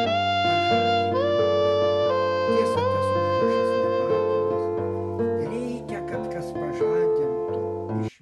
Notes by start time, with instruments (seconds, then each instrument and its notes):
0.04 steel-string acoustic guitar G2, harmonica F5
0.45 steel-string acoustic guitar F4
0.70 steel-string acoustic guitar G2 A#3
1.12 steel-string acoustic guitar F4, harmonica D5
1.38 steel-string acoustic guitar G2 A4
1.82 steel-string acoustic guitar F4
2.06 steel-string acoustic guitar G2
2.11 harmonica C5
2.48 steel-string acoustic guitar A#3
2.74 steel-string acoustic guitar G2, harmonica C5
3.15 steel-string acoustic guitar F4
3.40 steel-string acoustic guitar G2 A#3
3.83 steel-string acoustic guitar F4
4.09 steel-string acoustic guitar G2 A4
4.50 steel-string acoustic guitar F4
4.77 steel-string acoustic guitar G2
5.19 steel-string acoustic guitar A#3
5.45 steel-string acoustic guitar D2
5.89 steel-string acoustic guitar F4
6.12 steel-string acoustic guitar D2 C4
6.55 steel-string acoustic guitar F4
6.79 steel-string acoustic guitar D2 A4
7.22 steel-string acoustic guitar F4
7.48 steel-string acoustic guitar G2
7.89 steel-string acoustic guitar A2